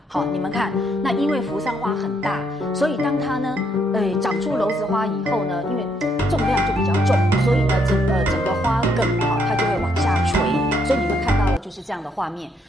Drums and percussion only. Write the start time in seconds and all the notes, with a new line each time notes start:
0.54 claves
1.29 claves
1.67 claves
2.23 claves
3.00 claves
3.57 claves
4.31 claves
4.70 claves
5.26 claves
6.01 claves
6.19 high bongo, high timbale
6.39 high timbale
6.57 high bongo, high timbale, low timbale, claves
6.94 high bongo, high timbale
7.13 high timbale
7.32 high bongo, low bongo, high timbale, low timbale, claves
7.69 high bongo, high timbale, claves
7.88 high bongo, high timbale
8.08 high bongo, low timbale
8.26 high bongo, high timbale, claves
8.46 high bongo
8.64 high timbale
8.83 high bongo, low bongo, high timbale, low timbale
9.02 high bongo, high timbale, claves
9.21 high bongo, high timbale
9.40 high timbale
9.59 high bongo, high timbale, low timbale, claves
9.96 high bongo, high timbale
10.16 high timbale
10.34 high bongo, low bongo, high timbale, low timbale, claves
10.71 high bongo, high timbale, claves
10.91 high bongo, high timbale
11.10 high bongo, low timbale
11.28 high bongo, high timbale, claves
11.47 high bongo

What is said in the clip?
好，你们看，那因为扶桑花很大，所以当它呢，呃，长出楼子花以后呢，因为重量就比较重，所以呢，整呃整个花梗哈，它就会往下垂。所以你们看到的就是这样的画面。